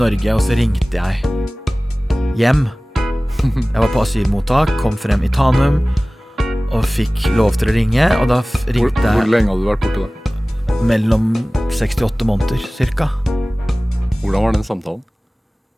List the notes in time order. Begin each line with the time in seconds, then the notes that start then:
Already playing: G#1
0.19 closed hi-hat
0.38 A#1 A#3 C#4 F#4 A#4, kick, open hi-hat
0.61 closed hi-hat
0.81 F#1, kick, closed hi-hat
1.04 closed hi-hat
1.23 G#1 A#3 C#4 F#4 A#4, kick, closed hi-hat
1.47 closed hi-hat
1.67 F#1, kick, cross-stick, closed hi-hat
1.90 closed hi-hat
2.10 B1 A#3 C#4 F#4 A#4, kick, closed hi-hat
2.33 F#4 A#4
2.53 kick, closed hi-hat
2.96 E1 B3 E4 G#4 B4, kick, closed hi-hat
3.39 G#1, kick, cross-stick, closed hi-hat
3.62 closed hi-hat
3.82 F#1 B3 E4 G#4 B4, kick, open hi-hat
4.04 muted clean electric guitar stroke, closed hi-hat
4.25 E1, kick, closed hi-hat
4.48 closed hi-hat
4.67 G#1 B3 E4 G#4 B4, kick, closed hi-hat
4.91 closed hi-hat
5.11 B1, kick, cross-stick, closed hi-hat
5.33 muted clean electric guitar stroke, closed hi-hat
5.52 B3 E4 G#4 B4, kick, closed hi-hat
5.76 G#4 B4
5.97 kick, closed hi-hat
6.38 F#1 A#3 C#4 F#4 A#4, kick, closed hi-hat
6.83 G#1, kick, cross-stick, closed hi-hat
7.05 closed hi-hat
7.24 A#1 A#3 C#4 F#4 A#4, kick, open hi-hat
7.48 muted clean electric guitar stroke, closed hi-hat
7.68 F#1, kick, closed hi-hat
7.91 G#1, closed hi-hat
8.10 F#1 A#3 C#4 F#4 A#4, kick, closed hi-hat
8.35 closed hi-hat
8.54 F#1, kick, cross-stick, closed hi-hat
8.76 muted clean electric guitar stroke, closed hi-hat
8.96 B1 A#3 C#4 F#4 A#4, kick, open hi-hat
9.20 F#4 A#4
9.40 E1, kick, closed hi-hat
9.82 F#1 B3 E4 G#4 B4, kick, closed hi-hat
10.26 G#1, kick, cross-stick, closed hi-hat
10.48 F#1, closed hi-hat
10.68 G#1 B3 E4 G#4 B4, kick, open hi-hat
10.92 closed hi-hat
11.12 kick, closed hi-hat
11.35 cross-stick, closed hi-hat
11.54 F#1 B3 E4 G#4 B4, kick, closed hi-hat
11.78 closed hi-hat
11.97 E1, kick, cross-stick, closed hi-hat
12.21 closed hi-hat
12.40 B3 E4 G#4 B4, kick, closed hi-hat
12.64 cross-stick
12.83 F#1, kick, closed hi-hat
13.26 A#3 C#4 F#4 A#4, kick, closed hi-hat
13.49 F#1
13.69 A#1, kick, cross-stick, closed hi-hat
13.91 closed hi-hat
14.12 G#1, kick, open hi-hat
14.34 closed hi-hat
14.54 kick, closed hi-hat